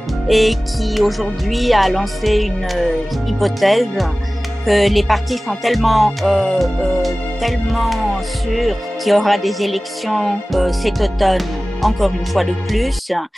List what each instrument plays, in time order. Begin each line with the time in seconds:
Already playing: synth keys A#2 A#3 C#4, string section C#3
0.07 808-style bass D#1, synth keys D#3 A#3 C#4, string section F#4 A#4 D#5, kick, closed hi-hat
0.11 synth keys F#4 F5
0.52 808-style bass D#1, kick, closed hi-hat
0.74 kick
0.97 finger snap, closed hi-hat
1.39 808-style bass D#1, kick, closed hi-hat
1.83 closed hi-hat
2.26 808-style bass D#1, kick, closed hi-hat
2.69 finger snap, closed hi-hat
2.92 808-style bass C#1
3.11 808-style bass G#2, synth keys C#3 A#3 C4, string section G#4 F5, kick, closed hi-hat
3.15 synth keys G#4 F5
3.57 closed hi-hat
4.00 808-style bass C#2, kick, closed hi-hat
4.45 finger snap, closed hi-hat
4.87 808-style bass C#2, kick, closed hi-hat
5.31 closed hi-hat
5.74 808-style bass C#3, kick, closed hi-hat
6.17 808-style bass F2, finger snap, closed hi-hat
6.39 808-style bass C#3
6.58 808-style bass F1, synth keys F3 C4 D#4, string section D#4 A4 C5, kick, closed hi-hat
6.63 synth keys A4 F5
7.05 closed hi-hat
7.48 808-style bass C2, kick, closed hi-hat
7.70 808-style bass F1, kick
7.92 finger snap, closed hi-hat
8.13 808-style bass D#1
8.35 808-style bass F1, kick, closed hi-hat
10.50 808-style bass F#1, synth keys F#3 C#4 G#4, string section F#3 F4 G#4 A#4, kick, closed hi-hat
10.54 synth keys A#4 F5
10.96 808-style bass F#1, synth bell F5, kick, closed hi-hat
11.40 snare, closed hi-hat
11.83 808-style bass F#1, kick, closed hi-hat
12.26 808-style bass F#2, closed hi-hat
12.69 808-style bass F#1, kick, closed hi-hat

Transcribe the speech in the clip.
et qui aujourd'hui a lancé une hypothèse que les partis sont tellement, euh, euh, sûrs qu'il y aura des élections euh, cet automne, encore une fois de plus,